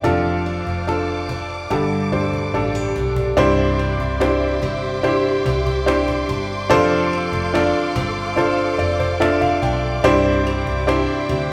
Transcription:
0.00 0.62 F1 medium
0.00 1.25 C3 medium
0.00 0.13 C4 medium
0.00 0.46 D4 soft
0.00 0.83 D4 medium
0.00 0.23 D5 medium
0.04 1.79 F3 medium
0.04 0.83 F4 medium
0.04 0.83 A4 loud
0.04 0.87 A4 medium
0.04 1.69 C5 medium
0.04 1.69 F5 medium
0.04 3.35 A5 medium
0.04 3.34 D6 medium
0.04 cajon bass medium
0.46 1.29 D4 medium
0.66 1.66 F1 medium
0.66 cajon bass medium
0.87 1.67 D4 medium
0.87 1.67 F4 medium
0.87 1.79 A4 medium
0.87 1.67 A4 medium
0.87 cajon slap medium
1.29 2.54 D4 medium
1.29 cajon bass medium
1.70 2.09 G1 medium
1.70 2.92 G2 medium
1.70 3.37 G2 medium
1.70 2.92 D3 medium
1.70 2.10 D4 medium
1.70 2.10 G4 medium
1.70 3.36 G4 medium
1.70 2.11 A4 medium
1.70 3.36 D5 medium
1.70 cajon bass soft
1.70 cajon bass medium
2.12 2.51 D2 medium
2.12 2.52 D4 medium
2.12 2.52 G4 medium
2.12 3.46 A4 medium
2.12 2.52 C5 medium
2.33 cajon bass medium
2.54 2.93 A1 medium
2.54 3.33 D4 medium
2.54 2.75 F4 medium
2.54 3.34 G4 medium
2.54 3.34 A4 medium
2.54 cajon slap soft
2.75 3.46 G4 soft
2.95 3.34 B1 medium
2.95 3.79 D4 medium
2.95 cajon bass medium
3.16 cajon bass medium
3.37 3.96 C2 medium
3.37 4.58 G2 medium
3.37 6.71 C3 medium
3.37 4.16 D4 loud
3.37 4.17 E4 loud
3.37 4.17 G4 loud
3.37 6.68 G4 medium
3.37 4.17 C5 loud
3.37 6.68 E5 medium
3.37 10.00 C6 medium
3.37 11.52 D6 medium
3.37 cajon bass loud
3.79 4.62 C4 medium
3.99 4.58 C2 medium
3.99 cajon bass medium
4.20 5.00 D4 medium
4.20 6.29 D4 medium
4.20 5.00 E4 medium
4.20 5.00 G4 medium
4.20 5.00 C5 medium
4.20 cajon slap loud
4.62 5.41 G1 medium
4.62 5.46 C4 medium
4.62 cajon bass medium
5.03 5.83 D4 medium
5.03 5.83 E4 medium
5.03 5.83 G4 medium
5.03 5.86 G4 medium
5.03 5.83 C5 medium
5.03 cajon bass medium
5.45 6.25 C2 medium
5.45 7.13 C4 medium
5.45 cajon bass loud
5.66 cajon bass medium
5.86 6.66 D4 medium
5.86 6.66 E4 medium
5.86 6.66 G4 medium
5.86 6.79 G4 medium
5.86 6.67 C5 medium
5.86 cajon slap loud
6.08 cajon bass medium
6.29 6.70 G1 medium
6.29 7.16 D4 medium
6.29 cajon bass medium
6.70 7.29 F1 loud
6.70 7.92 C3 medium
6.70 10.04 F3 medium
6.70 7.49 D4 loud
6.70 7.50 F4 medium
6.70 10.01 A4 medium
6.70 7.50 A4 loud
6.70 7.50 C5 loud
6.70 10.01 F5 medium
6.70 cajon bass loud
7.13 7.96 C4 medium
7.32 7.71 F1 loud
7.32 cajon bass medium
7.54 8.33 D4 medium
7.54 9.62 D4 medium
7.54 8.33 F4 medium
7.54 8.33 A4 medium
7.54 8.33 D5 medium
7.54 cajon slap loud
7.95 8.75 G1 medium
7.95 8.79 C4 medium
7.95 cajon bass loud
8.36 9.16 D4 medium
8.36 9.16 F4 medium
8.36 9.16 A4 medium
8.36 9.20 A4 medium
8.36 8.98 C5 medium
8.36 cajon bass medium
8.78 9.58 F1 medium
8.78 10.46 C4 medium
8.78 8.98 D5 medium
8.99 9.19 C5 medium
8.99 cajon bass medium
9.20 10.00 D4 medium
9.20 10.00 F4 medium
9.20 10.00 A4 medium
9.20 10.13 A4 medium
9.20 10.00 D5 medium
9.20 9.40 E5 medium
9.20 cajon slap loud
9.41 9.61 F5 medium
9.41 cajon bass medium
9.62 10.01 B1 loud
9.62 10.50 D4 medium
9.62 10.01 G5 medium
9.62 cajon bass medium
10.04 10.63 C2 loud
10.04 11.25 G2 medium
10.04 11.52 C3 medium
10.04 10.83 D4 loud
10.04 10.83 E4 loud
10.04 11.52 G4 medium
10.04 10.83 G4 loud
10.04 10.84 C5 loud
10.04 11.52 E5 medium
10.04 11.52 G5 medium
10.04 cajon bass loud
10.47 11.29 C4 medium
10.66 11.05 C2 loud
10.66 cajon bass medium
10.87 11.52 D4 medium
10.87 11.52 E4 medium
10.87 11.52 G4 medium
10.87 11.52 C5 loud
10.87 cajon slap medium
11.29 11.52 D2 medium
11.29 11.52 C4 medium
11.29 cajon bass medium

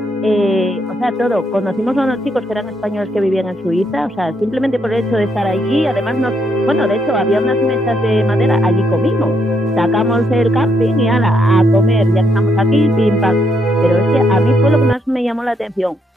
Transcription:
0.00 3.55 A2 medium
0.00 14.93 A3 medium
0.00 3.56 C#4 medium
0.00 3.56 G#4 medium
0.00 3.56 B4 medium
3.56 14.93 A2 medium
4.14 10.74 G4 medium
4.37 14.93 E4 medium
4.37 10.74 C5 medium
11.64 14.93 G#4 medium
12.34 14.93 B4 medium

